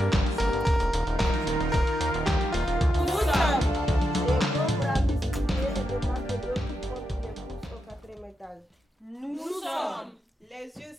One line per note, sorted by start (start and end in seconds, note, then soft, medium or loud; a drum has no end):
0.00 0.63 A#3 medium
0.00 0.63 D4 medium
0.00 0.63 G4 medium
0.00 0.11 A#4 medium
0.00 closed hi-hat soft
0.13 0.23 G1 loud
0.13 kick loud
0.13 snare loud
0.13 clap medium
0.13 closed hi-hat medium
0.26 closed hi-hat soft
0.38 0.50 G1 loud
0.38 0.64 A#4 loud
0.38 closed hi-hat loud
0.53 0.63 G1 medium
0.53 closed hi-hat soft
0.65 0.77 D#1 loud
0.65 2.79 D#3 medium
0.65 2.79 D#4 medium
0.65 4.91 F4 medium
0.65 1.16 A#4 loud
0.65 2.79 A#4 medium
0.65 kick loud
0.65 closed hi-hat medium
0.80 0.90 D#1 medium
0.80 closed hi-hat soft
0.93 1.04 D#1 loud
0.93 closed hi-hat loud
1.07 1.17 D#1 medium
1.07 closed hi-hat soft
1.19 1.30 D#1 loud
1.19 1.70 A#4 loud
1.19 kick loud
1.19 snare loud
1.19 clap loud
1.19 closed hi-hat medium
1.34 closed hi-hat soft
1.47 1.57 D#1 medium
1.47 closed hi-hat medium
1.60 1.71 D#1 medium
1.60 closed hi-hat soft
1.72 1.84 D#1 loud
1.72 2.23 A#4 loud
1.72 kick loud
1.72 closed hi-hat medium
1.87 closed hi-hat soft
2.01 2.11 D#2 loud
2.01 closed hi-hat medium
2.14 2.24 D#1 medium
2.14 closed hi-hat soft
2.26 2.38 D#2 loud
2.26 2.51 G4 medium
2.26 kick loud
2.26 snare loud
2.26 clap loud
2.26 closed hi-hat medium
2.41 closed hi-hat soft
2.52 2.64 D#1 loud
2.52 4.37 F4 loud
2.52 closed hi-hat loud
2.68 2.78 D#1 medium
2.68 closed hi-hat soft
2.81 2.91 D2 loud
2.81 4.93 D3 medium
2.81 4.93 D4 medium
2.81 4.93 A4 medium
2.81 kick loud
2.81 closed hi-hat medium
2.94 3.05 D2 medium
2.94 closed hi-hat soft
3.08 3.18 D2 loud
3.08 closed hi-hat loud
3.21 3.31 C2 medium
3.21 closed hi-hat soft
3.35 3.45 D2 loud
3.35 kick loud
3.35 snare loud
3.35 clap loud
3.35 closed hi-hat medium
3.48 closed hi-hat soft
3.61 3.72 D2 medium
3.61 kick medium
3.61 closed hi-hat loud
3.75 3.85 D2 medium
3.75 closed hi-hat soft
3.88 3.98 D2 loud
3.88 kick loud
3.88 closed hi-hat medium
3.88 high tom medium
4.02 closed hi-hat soft
4.02 high tom medium
4.15 4.25 D2 loud
4.15 closed hi-hat loud
4.15 high tom medium
4.28 4.38 D2 medium
4.28 closed hi-hat soft
4.28 mid tom medium
4.42 snare loud
4.42 clap loud
4.42 closed hi-hat medium
4.42 mid tom medium
4.55 closed hi-hat soft
4.55 mid tom medium
4.69 closed hi-hat loud
4.69 mid tom loud
4.82 closed hi-hat soft
4.82 mid tom medium
4.95 5.06 G1 loud
4.95 5.08 G3 medium
4.95 9.20 A#3 medium
4.95 9.20 D4 medium
4.95 9.20 G4 medium
4.95 kick loud
4.95 closed hi-hat medium
4.95 sub drop medium
5.09 5.19 G1 medium
5.09 5.15 D4 medium
5.09 closed hi-hat soft
5.22 5.32 G1 medium
5.22 5.32 G3 medium
5.22 closed hi-hat medium
5.35 5.46 G1 medium
5.35 5.45 G4 medium
5.35 closed hi-hat soft
5.49 5.59 G1 loud
5.49 5.59 G3 medium
5.49 kick loud
5.49 snare loud
5.49 closed hi-hat medium
5.62 5.72 D4 medium
5.62 closed hi-hat soft
5.76 5.86 G1 medium
5.76 5.88 G3 loud
5.76 closed hi-hat loud
5.89 5.99 G1 medium
5.89 5.99 G4 medium
5.89 closed hi-hat soft
6.02 6.13 G1 loud
6.02 6.15 G3 medium
6.02 kick loud
6.02 closed hi-hat medium
6.16 6.26 D4 medium
6.16 closed hi-hat soft
6.29 6.39 G2 loud
6.29 6.39 G3 medium
6.29 closed hi-hat medium
6.43 6.53 G1 medium
6.43 6.52 G4 medium
6.43 closed hi-hat soft
6.56 6.66 G2 loud
6.56 6.62 G3 medium
6.56 kick loud
6.56 snare loud
6.56 closed hi-hat medium
6.69 6.79 D4 loud
6.69 closed hi-hat soft
6.83 6.93 G1 medium
6.83 6.96 G3 medium
6.83 closed hi-hat medium
6.96 7.06 G1 medium
6.96 7.06 G4 medium
6.96 closed hi-hat soft
7.10 7.20 G1 loud
7.10 7.22 G3 medium
7.10 kick loud
7.10 closed hi-hat medium
7.23 7.33 G1 medium
7.23 7.29 D4 medium
7.23 closed hi-hat soft
7.36 7.47 G1 medium
7.36 7.46 G3 medium
7.36 closed hi-hat medium
7.50 7.60 F1 medium
7.50 7.59 G4 medium
7.50 closed hi-hat soft
7.63 7.73 G1 medium
7.63 7.73 G3 medium
7.63 kick loud
7.63 snare loud
7.63 closed hi-hat medium
7.76 7.86 D4 medium
7.76 closed hi-hat soft
7.90 8.00 G1 medium
7.90 8.03 G3 loud
7.90 kick medium
7.90 closed hi-hat medium
8.03 8.14 G1 medium
8.03 8.13 G4 medium
8.03 closed hi-hat soft
8.17 8.27 G1 loud
8.17 8.29 G3 medium
8.17 kick loud
8.17 closed hi-hat medium
8.30 8.40 D4 medium
8.30 closed hi-hat soft
8.43 8.54 G1 medium
8.43 8.53 G3 medium
8.43 closed hi-hat medium
8.57 8.67 G2 medium
8.57 8.67 G4 medium
8.57 closed hi-hat soft
8.70 8.81 G1 loud
8.70 8.76 G3 medium
8.70 kick loud
8.70 snare loud
8.70 closed hi-hat medium
8.84 8.93 D4 medium
8.84 closed hi-hat soft
8.97 9.07 G1 medium
8.97 9.10 G3 medium
8.97 closed hi-hat medium
9.10 9.21 G1 medium
9.10 9.20 G4 medium
9.10 closed hi-hat soft